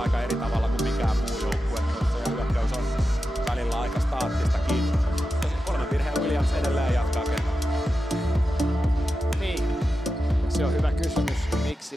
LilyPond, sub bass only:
\new Staff \with { instrumentName = "Sub bass" } { \clef bass \time 4/4 \key d \minor \tempo 4 = 123 g,,16 r8 g,,4.~ g,,16 r16 g,,8 r16 d,16 r16 | g,,16 r8 g,,4.~ g,,16 r16 f,,16 g,,8. r16 | d,16 r8 d,4.~ d,16 r16 d,8 r16 a,,16 r16 | d,16 r8 d,4.~ d,16 r16 c,16 d,8. r16 |
d,16 r8 d,4.~ d,16 r16 d,8 r16 a,,16 r16 | d,16 r8 d,4.~ d,16 r16 c,16 d,8. r16 | }